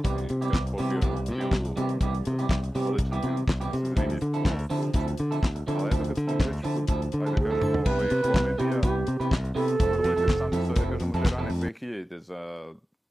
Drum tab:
CC |----------------|----------------|----------------|----------------|
HH |xxxx-xoxxxxx-xxx|xxxx-xoxxxxx-xxx|xxxx-xoxxxxx-xxx|xxxx-xoxxxxx----|
CP |----x-------x---|----x-------x---|----x-------x---|----x-----------|
SD |----o-------o---|----o-------o---|----o-------o---|----o-----------|
T1 |----------------|----------------|----------------|------------o---|
T2 |----------------|----------------|----------------|--------------o-|
FT |----------------|----------------|----------------|---------------o|
BD |o---o---o---o---|o---o---o---o---|o---o---o---o---|o---o---o---o---|

CC |x---------------|----------------|
HH |-xxx--xxx-xx-xox|xxxx--xxx-xx--ox|
CP |----x-------x---|----x-------x---|
SD |----o-------o---|----o-------o---|
T1 |----------------|----------------|
T2 |----------------|----------------|
FT |----------------|----------------|
BD |o---o---o---o---|o---o---o---o---|